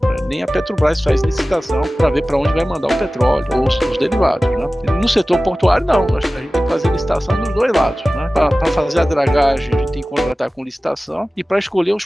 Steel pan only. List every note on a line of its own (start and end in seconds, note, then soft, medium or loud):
0.03 0.16 C5 medium
0.48 0.61 D5 medium
1.09 1.21 G4 medium
1.69 1.82 A4 medium
2.00 2.12 B4 loud
2.45 2.58 D5 medium
2.91 3.03 E5 medium
3.21 3.33 D5 medium
3.66 3.79 C5 medium
3.82 4.24 B4 medium
4.42 4.55 B4 loud
4.88 5.00 D5 medium
5.33 5.46 E5 medium
5.93 6.06 A4 medium
6.54 6.67 B4 medium
6.84 6.97 A4 loud
7.30 7.42 D5 medium
7.75 7.88 E5 medium
8.06 8.18 D5 medium
8.51 8.64 C5 medium
8.67 9.09 B4 medium
9.27 9.40 A4 loud
9.72 9.85 A4 medium
10.18 10.31 B4 medium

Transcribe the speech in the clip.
Né? Nem a Petrobras faz licitação para ver para onde vai mandar o petróleo ou os, os derivados. Né? No setor portuário, não. A gente tem que fazer licitação dos dois lados. Né? Para fazer a dragagem, a gente tem que contratar com licitação e para escolher os